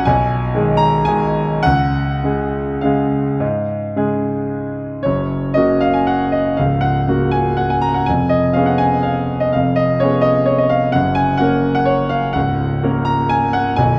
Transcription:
0.00 0.10 A#1 medium
0.00 0.11 F#3 medium
0.00 0.11 C#4 medium
0.00 0.11 F#4 medium
0.00 0.10 F#5 medium
0.00 0.05 G#5 loud
0.00 0.10 A#5 medium
0.00 0.11 C#6 loud
0.05 0.53 B1 medium
0.05 0.79 G#5 medium
0.54 1.03 D#3 medium
0.54 1.04 G#3 medium
0.54 1.04 G#4 medium
0.77 1.06 A#5 loud
1.05 1.61 D#3 soft
1.05 1.61 G#3 soft
1.05 1.62 G#4 medium
1.05 1.64 G#5 medium
1.63 2.22 C#2 medium
1.63 2.82 F#5 loud
2.24 2.79 C#3 soft
2.24 2.80 G#3 soft
2.24 2.80 G#4 medium
2.81 3.37 C#3 soft
2.81 3.37 G#3 soft
2.81 3.37 G#4 medium
2.81 4.51 F5 medium
3.40 3.94 G#2 medium
3.96 5.01 C#3 medium
3.96 5.01 G#3 soft
3.96 5.01 G#4 medium
5.03 5.54 F#1 soft
5.03 5.54 F#2 medium
5.03 5.55 C#5 medium
5.54 6.55 C#3 soft
5.54 6.55 A#3 soft
5.54 6.55 F#4 soft
5.54 5.82 D#5 medium
5.81 5.95 F5 medium
5.94 6.08 G#5 medium
6.07 6.33 F#5 medium
6.32 6.57 D#5 medium
6.57 7.07 C#1 soft
6.57 7.07 C#2 medium
6.57 6.82 F5 medium
6.81 7.32 F#5 medium
7.08 8.04 C#3 soft
7.08 8.04 A#3 soft
7.08 8.04 F#4 soft
7.31 7.58 G#5 medium
7.57 7.71 F#5 medium
7.70 7.83 G#5 medium
7.81 7.95 A#5 medium
7.94 8.07 F#5 medium
8.06 8.55 F1 soft
8.06 8.55 F2 medium
8.06 8.30 G#5 medium
8.29 8.55 D#5 medium
8.53 9.51 B3 soft
8.53 9.51 C#4 soft
8.53 9.51 G#4 soft
8.53 8.67 F5 medium
8.66 8.80 F#5 medium
8.78 9.04 G#5 medium
9.03 9.41 F5 medium
9.40 9.53 D#5 medium
9.53 10.00 F1 medium
9.53 9.99 F2 medium
9.53 9.77 F5 medium
9.76 10.00 D#5 medium
10.00 10.91 B3 soft
10.00 10.91 C#4 soft
10.00 10.91 G#4 soft
10.00 10.23 C#5 medium
10.21 10.46 D#5 medium
10.46 10.58 C#5 medium
10.58 10.71 D#5 medium
10.69 10.93 F5 medium
10.92 11.39 F#1 soft
10.92 11.39 F#2 medium
10.92 11.16 F#5 medium
11.15 11.39 G#5 medium
11.37 12.31 A#3 soft
11.37 12.31 C#4 soft
11.37 12.31 A#4 soft
11.37 11.73 F#5 medium
11.75 11.87 F#5 medium
11.85 12.11 C#5 medium
12.09 12.34 F5 medium
12.33 12.81 C#1 medium
12.33 12.82 C#2 medium
12.33 13.06 F#5 medium
12.83 13.75 A#3 soft
12.83 13.75 C#4 soft
12.83 13.75 A#4 medium
13.05 13.30 A#5 medium
13.29 13.54 G#5 medium
13.53 13.78 F#5 medium
13.76 13.99 B0 medium
13.76 13.99 B1 medium
13.76 13.99 G#5 medium

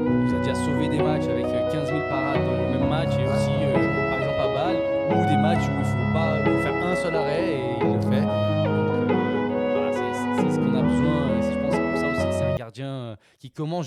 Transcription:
0.06 2.77 B1 soft
0.06 0.97 B4 medium
0.31 0.67 F#2 soft
0.53 0.89 B3 soft
0.77 1.12 D#4 soft
0.98 1.32 D#3 soft
0.98 1.35 F#4 soft
0.98 1.33 F#4 soft
0.98 1.45 C#5 medium
1.22 1.57 B4 soft
1.44 1.80 D#5 soft
1.44 1.90 D#5 medium
1.66 2.03 B4 soft
1.88 2.26 F#4 soft
1.88 2.36 E5 medium
2.12 2.49 D#4 soft
2.34 2.72 F#2 soft
2.34 2.69 D#3 soft
2.34 2.69 F#4 soft
2.34 2.85 D#5 medium
2.59 2.81 B3 soft
2.81 5.51 C#2 soft
2.81 3.78 C#5 medium
3.04 3.41 G#2 soft
3.28 3.65 G#3 soft
3.51 3.88 C#4 soft
3.73 4.09 E3 soft
3.73 4.11 E4 soft
3.73 4.09 G#4 soft
3.73 4.23 E5 medium
3.97 4.34 G#4 soft
4.20 4.57 C#5 soft
4.20 4.67 D#5 medium
4.44 4.80 G#4 soft
4.65 5.01 E4 soft
4.65 5.13 C#5 medium
4.90 5.25 C#4 soft
5.10 5.46 G#2 soft
5.10 5.44 E3 soft
5.10 5.44 G#4 soft
5.10 5.57 F#5 medium
5.32 5.68 G#3 soft
5.55 8.22 C#2 soft
5.55 7.82 E5 medium
5.78 6.14 G#2 soft
6.01 6.37 G#3 soft
6.22 6.58 C#4 soft
6.45 6.79 E3 soft
6.45 6.82 E4 soft
6.45 6.79 G#4 soft
6.68 7.05 G#4 soft
6.91 7.28 C#5 soft
7.14 7.50 G#4 soft
7.39 7.74 E4 soft
7.61 7.96 C#4 soft
7.81 8.18 G#2 soft
7.81 8.15 E3 soft
7.81 8.14 G#4 soft
8.06 8.27 G#3 soft
8.25 10.80 G#2 soft
8.25 8.68 D#5 medium
8.48 8.81 D#3 soft
8.66 9.03 G#3 soft
8.66 9.11 A#4 medium
8.90 9.23 B3 soft
9.09 9.41 F#3 soft
9.09 9.45 F#4 soft
9.09 9.41 G#4 soft
9.09 9.52 B4 medium
9.34 9.67 G#4 soft
9.53 9.88 B4 soft
9.53 9.97 C#5 medium
9.75 10.09 G#4 soft
9.96 10.31 F#4 soft
9.96 10.40 B4 medium
10.17 10.51 B3 soft
10.38 10.74 D#3 soft
10.38 10.71 F#3 soft
10.38 10.71 G#4 soft
10.38 10.85 A#4 medium
10.60 10.82 G#3 soft
10.80 12.15 E2 soft
10.80 11.30 B4 medium
11.04 11.40 E3 soft
11.24 11.62 G#3 soft
11.29 11.75 C#5 medium
11.47 11.86 C#4 soft
11.70 12.07 E3 soft
11.70 12.09 E4 soft
11.70 12.08 G#4 soft
11.70 12.22 E5 medium
11.94 12.19 G#4 soft
12.18 12.57 F#2 soft
12.18 12.57 D#5 medium
12.42 12.57 C#3 soft

